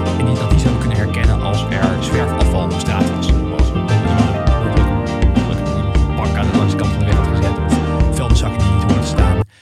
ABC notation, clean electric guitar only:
X:1
M:4/4
L:1/16
Q:"Swing 16ths" 1/4=102
K:Eblyd
V:1 name="Clean electric guitar"
[F,,C,E,A,CG]2 [E,A,CG]2 [F,,C,E,A,CG]3 [E,A,CG]2 [E,A,CG] [E,A,CG]2 [F,,C,E,A,CG]2 [E,A,CG] [E,A,CG] | [F,,C,E,A,CG]2 [E,A,CG]2 [F,,C,E,A,CG]3 [E,A,CG]2 [E,A,CG] [E,A,CG]2 [F,,C,E,A,CG]2 [E,A,CG] [E,A,CG] | [E,G,B,DG]2 [G,B,DG]2 [E,G,B,DG]3 [B,DG]2 [B,DG] [G,B,DG]2 [E,G,B,DG]2 [G,B,DG] [B,DG] | [E,G,B,DG]2 [G,B,DG]2 [E,G,B,DG]3 [B,DG]2 [B,DG] [G,B,DG]2 [E,G,B,DG]2 [E,A,CG] [E,A,CG] |]